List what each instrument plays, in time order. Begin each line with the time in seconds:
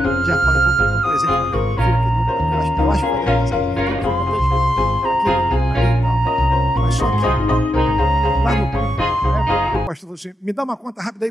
Already playing: clean electric guitar C#4
0.03 fretless electric bass F1, upright piano C4 F4 G#4 F5, flute F6
0.29 upright piano C4 F4 G#4 F5
0.42 fretless electric bass C2
0.54 upright piano C4 F4 G#4 F5
0.78 fretless electric bass G#1, upright piano C4 F4 G#4 F5
1.03 upright piano C4 F4 G#4 F5, flute D#6
1.16 muted fretless electric bass stroke
1.26 fretless electric bass F1, horn section C4 F4 G#4, upright piano C4 F4 G#4 F5
1.52 fretless electric bass G#1, upright piano C4 F4 G#4 A#4, flute C#6
1.77 fretless electric bass A#1, upright piano A#2 C#4 F4 A#4 F5, horn section C#4 F4 A#4, flute A#5
2.27 upright piano C#4 F4 A#4 C5
2.40 fretless electric bass D#2
2.52 upright piano C#4 F4 A#4 F5
2.77 fretless electric bass C#2, upright piano C#4 F4 A#4 F5, clean electric guitar D#4
2.91 clean electric guitar F4
3.02 upright piano C#4 F4 A#4 F5, clean electric guitar G#4
3.14 clean electric guitar A#4, muted fretless electric bass stroke
3.26 fretless electric bass A#1, upright piano C#4 F4 A#4 F5, horn section C#4 F4 A#4
3.51 fretless electric bass F1, upright piano C#4 F4 A#4 F5
3.76 fretless electric bass F#1, horn section C#4 F4 A#4, upright piano C#4 F4 A#4 F5
4.01 fretless electric bass F1, upright piano C4 F4 G#4 F5
4.06 flute C6
4.26 upright piano C4 F4 G#4 F5
4.39 fretless electric bass C2
4.50 upright piano C4 F4 G#4 F5
4.76 fretless electric bass G#1, upright piano C4 F4 G#4 G#5
5.02 upright piano C4 F4 G#4 C5, flute A#5
5.14 muted fretless electric bass stroke
5.25 fretless electric bass F1, horn section C4 F4 G#4, upright piano C4 F4 G#4 F5
5.51 fretless electric bass C2, upright piano C4 F4 G#4 F5, flute G#5
5.74 fretless electric bass A#1, upright piano A#2 C#4 F4 A#4 F5, horn section C#4 F4 A#4
6.02 flute A#5
6.25 upright piano C#4 F4 A#4 D#5
6.38 fretless electric bass C2
6.50 upright piano C#4 F4 A#4 C5
6.75 fretless electric bass A#1, upright piano C#4 F4 A#4 F5, flute C#6
6.88 clean electric guitar F4
6.98 fretless electric bass G#1, upright piano G#2 C4 D#4 G#4 D#5, clean electric guitar F#4, flute C6
7.12 fretless electric bass G#2, clean electric guitar G#4
7.22 fretless electric bass C2, upright piano C4 D#4 G#4 D#5, horn section C4 D#4 G#4
7.26 clean electric guitar F4
7.36 fretless electric bass G#1, clean electric guitar D#4
7.48 fretless electric bass A#1, upright piano C4 D#4 G#4 D#5, flute C6
7.73 fretless electric bass C2, upright piano C4 D#4 G#4 A#4, horn section C4 D#4 G#4, flute A#5
7.87 fretless electric bass G#1
7.98 fretless electric bass C#2, upright piano C#4 G#4 C5 F5
8.23 upright piano C#4 G#4 C5 F5
8.35 fretless electric bass C2
8.48 horn section C#4 F4 G#4, upright piano C#4 G#4 C5 F5, flute G#5
8.72 fretless electric bass G#1, horn section C#4 F4 G#4, upright piano C#4 G#4 C5 F5, flute C#6
8.97 fretless electric bass F1, upright piano D#4 G#4 C5 F5, horn section D#4 F4 G#4, flute C6
9.10 muted fretless electric bass stroke
9.22 fretless electric bass C2, upright piano D#4 G#4 C5 F5
9.38 flute A#5
9.47 fretless electric bass F#1, horn section D#4 F4 G#4, upright piano D#4 G#4 C5 F5
9.72 fretless electric bass G#1, upright piano D#4 G#4 C5 F5, flute G#5